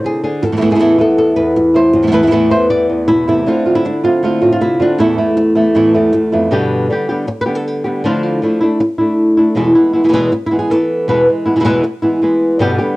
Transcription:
Already playing: D3 D4 C5
0.04 C3 G#4
0.24 D3 G#4
0.42 E2 A4, muted nylon-string guitar stroke
0.52 A2 E3 A3 B3 E4
0.57 A2 E3 A3 B3 E4
0.61 E2 A2 E3 A3 B3 E4
0.70 A2 E3 A3 B3 E4 G#4
0.75 A2 E3 A3 B3 E4
0.79 E2 A2 E3 A3 B3 E4
0.98 E3 A3 B3 E4 A4
1.18 A4
1.36 E2 B4
1.56 muted nylon-string guitar stroke
1.74 E3 A3 B3 E4 C5
1.93 E2, muted nylon-string guitar stroke
2.03 A2 E3 A3 B3 E4
2.07 A2 E3 A3 B3 E4
2.12 E2 A2 E3 A3 B3 E4 B4
2.22 A2 E3 A3 B3 E4
2.27 E2 A2 E3 A3 B3 E4
2.32 A2 E3 A3 B3 E4 B4
2.50 E3 A3 B3 E4 C5
2.70 D5
2.90 E2
3.08 B2 E4, muted nylon-string guitar stroke
3.28 C3 E3 A3 B3 E4
3.46 D3 A3 C4 F4
3.66 A3 C4 F4
3.75 E4
3.85 D4, muted nylon-string guitar stroke
4.04 A3 C4 F4
4.23 D3 A3 C4 F4
4.42 A2 A3 C4 F4
4.52 F4
4.61 C3 E4, muted nylon-string guitar stroke
4.80 D3 A3 C4 D4 F4
4.98 E2 A2 E3 A3 B3 E4
5.18 E3 A3 B3 E4
5.37 muted nylon-string guitar stroke
5.55 E3 A3 B3 E4
5.75 E2 A2 E3 A3 B3 E4
5.94 E2 E3 A3 B3 E4
6.13 E2, muted nylon-string guitar stroke
6.32 F2 E3 A3 B3 E4
6.51 G2 B2 D3 G3 B3 G4
6.90 D3 G3 B3 G4
7.09 D3 G3 B3 G4
7.27 muted nylon-string guitar stroke
7.41 B4
7.46 D3 G3 B3 G4
7.55 A4
7.68 G4
7.84 D3 G3 B3 G4
8.04 D3 F3 A3 D4 E4 F4
8.23 D4
8.42 F3 A3 D4 E4
8.61 A3 D4 E4
8.80 muted nylon-string guitar stroke
8.98 A3 D4 E4
9.37 A3 D4 E4
9.55 E2 B2 E3 G#3 B3 E4
9.75 E3 G#3 B3 E4
9.93 E3 G#3 B3 E4
10.04 B2 E3 G#3 B3 E4
10.09 B2 E3 G#3 B3 E4
10.13 E2 B2 E3 G#3 B3 E4 G#4
10.32 muted nylon-string guitar stroke
10.46 E4
10.51 E3 G#3 B3 E4
10.59 G#4
10.70 E3 B3 E4 A4
11.08 E2 B2 E3 G#3 B3 E4 B4
11.29 E3 G#3
11.46 E3 G#3 B3 E4
11.56 B2 E3 G#3 B3 E4
11.60 B2 E3 G#3 B3 E4
11.65 E2 B2 E3 G#3 B3 E4 B4
11.83 muted nylon-string guitar stroke
12.02 E3 G#3 B3 E4
12.22 E3 G#3 B3 E4
12.59 G2 B2 D3 G3 B3 G4
12.78 D3 G3 B3 G4

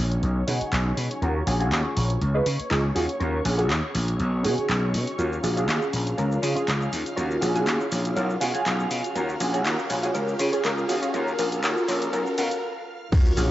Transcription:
Already playing: A#1 C#5 C#6, riser
0.12 closed hi-hat
0.23 B1, closed hi-hat
0.47 B2 C#4 D#4 F#4 G#4, open hi-hat
0.61 muted slap bass stroke, closed hi-hat
0.72 B1, clap, closed hi-hat
0.97 B2, open hi-hat
1.11 closed hi-hat
1.22 D#2 C#4 F4 F#4 A#4, closed hi-hat
1.46 A#1 C#4 F4 F#4 G#4, open hi-hat
1.59 C#4 F4 F#4 G#4, closed hi-hat
1.72 D#2, clap, closed hi-hat
1.97 A#1, open hi-hat
2.10 closed hi-hat
2.21 C#2, closed hi-hat
2.34 D#4 F4 G#4 B4
2.46 C#3, open hi-hat
2.60 muted slap bass stroke, closed hi-hat
2.70 C#2 D#4 F4 G#4 D#5, clap, closed hi-hat
2.95 D#2 C#4 F4 F#4 G#4, open hi-hat
3.09 closed hi-hat
3.20 D#2 C#4 F4 F#4 A#4, closed hi-hat
3.44 A#1 C#4 F4 F#4 G#4, open hi-hat
3.58 C#4 F4 F#4 G#4, closed hi-hat
3.70 D#2, clap, closed hi-hat
3.95 A#1, open hi-hat
4.08 closed hi-hat
4.19 B1, closed hi-hat
4.43 B2 C#4 D#4 F#4 G#4, open hi-hat
4.58 muted slap bass stroke, closed hi-hat
4.69 B1, clap, closed hi-hat
4.94 B2, open hi-hat
5.07 closed hi-hat
5.18 D#2 C#4 F4 F#4 A#4 F5 F6, closed hi-hat, cabasa
5.32 cabasa
5.43 A#1 C#4 F4 F#4 G#4, open hi-hat, cabasa
5.56 C#4 F4 F#4 G#4, closed hi-hat, cabasa
5.68 D#2, clap, closed hi-hat, cabasa
5.82 cabasa
5.93 A#1, open hi-hat, cabasa
6.07 closed hi-hat, cabasa
6.18 C#2 C#4 F4 A#4, closed hi-hat, cabasa
6.32 cabasa
6.42 C#3 C#4 F4 G#4, open hi-hat, cabasa
6.55 C#4 F4 G#4, muted slap bass stroke, closed hi-hat, cabasa
6.68 C#2, clap, closed hi-hat, cabasa
6.82 cabasa
6.92 D#2, open hi-hat, cabasa
7.06 closed hi-hat, cabasa
7.16 D#2 C#4 F4 F#4 A#4, closed hi-hat, cabasa
7.31 cabasa
7.41 A#1 C#4 F4 F#4 G#4, open hi-hat, cabasa
7.54 C#4 F4 F#4 G#4, closed hi-hat, cabasa
7.67 D#2, clap, closed hi-hat, cabasa
7.80 cabasa
7.92 A#1, open hi-hat, cabasa
8.05 closed hi-hat, cabasa
8.16 B1 C#4 F4 F#4 A#4, closed hi-hat, cabasa
8.30 cabasa
8.40 B2 C#4 F4 F#4 G#4, open hi-hat, cabasa
8.54 C#4 F4 F#4 G#4, muted slap bass stroke, closed hi-hat, cabasa
8.66 B1, clap, closed hi-hat, cabasa
8.80 cabasa
8.91 B2, open hi-hat, cabasa
9.04 closed hi-hat, cabasa
9.15 D#2 C#4 F4 F#4 A#4, closed hi-hat, cabasa
9.29 cabasa
9.40 A#1 C#4 F4 F#4 G#4, open hi-hat, cabasa
9.53 C#4 F4 F#4 G#4, closed hi-hat, cabasa
9.65 D#2 C#4 F4 F#4 A#4, clap, closed hi-hat, cabasa
9.79 cabasa
9.90 A#1 C#4 F4 F#4 G#4, open hi-hat, cabasa
10.02 C#4 F4 F#4 G#4, closed hi-hat, cabasa
10.14 C#2 C#4 F4 A#4, closed hi-hat, cabasa
10.28 cabasa
10.39 C#3 C#4 F4 G#4, open hi-hat, cabasa
10.52 C#4 F4 G#4, muted slap bass stroke, closed hi-hat, cabasa
10.64 C#2 C#4 F4 A#4, clap, closed hi-hat, cabasa
10.78 cabasa
10.89 D#2 C#4 F4 F#4 G#4, open hi-hat, cabasa
11.02 C#4 F4 F#4 G#4, closed hi-hat, cabasa
11.13 D#2 C#4 F4 F#4 A#4, closed hi-hat, cabasa
11.28 cabasa
11.38 A#1 C#4 F4 F#4 A#4, open hi-hat, cabasa
11.52 closed hi-hat, cabasa
11.63 D#2 C#4 F4 F#4 A#4, clap, closed hi-hat, cabasa
11.77 cabasa
11.88 A#1 C#4 F4 F#4 A#4, clap, open hi-hat, cabasa
12.02 closed hi-hat, cabasa
12.13 B1 C#4 F4 F#4 A#4, closed hi-hat, cabasa
12.27 cabasa
12.38 B2 C#4 F4 F#4 A#4, open hi-hat, cabasa
12.51 muted slap bass stroke, closed hi-hat, cabasa
13.12 D#2 C#4 F4 F#4 A#4 C#5 C#6, kick, closed hi-hat, crash, impact, cabasa
13.26 cabasa
13.37 A#1 C#4 F4 F#4 G#4, open hi-hat, cabasa

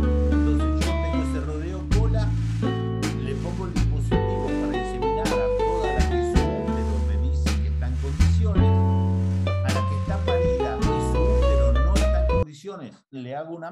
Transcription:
Already playing: D2 D3 A3 F#4
0.03 B3
0.32 D4
0.60 D#4
0.81 brush sweep, snare, hi-hat pedal
0.87 E4
1.13 C4
1.91 A1, brush sweep, snare
2.63 A3 C4 F#4
3.02 brush sweep, snare, hi-hat pedal
3.76 A1, snare
4.11 G1 G3 B3 F#4 A4, brush sweep
4.48 D4
4.74 F#4
5.02 A4
5.25 brush sweep, snare, hi-hat pedal
5.31 B4
5.59 A4
5.84 F#4
5.98 D2, snare
6.11 F4
6.34 D2 B3 F#4 A4, brush sweep, snare
6.41 E4
6.68 A3
7.46 brush sweep, snare, hi-hat pedal
8.19 E2, snare
8.55 F#2 F#3 C4 E4, brush sweep
8.61 A4
9.47 D5
9.68 brush sweep, snare, hi-hat pedal
9.75 C5
10.07 E2
10.28 B4
10.44 C2
10.60 G#4
10.79 B1 A3, brush sweep, snare
10.85 D#4 A4
10.90 F#4
11.15 B4
11.42 C#5
11.75 D5
11.96 brush sweep, snare, hi-hat pedal
12.01 D#5
12.29 F#2 B4

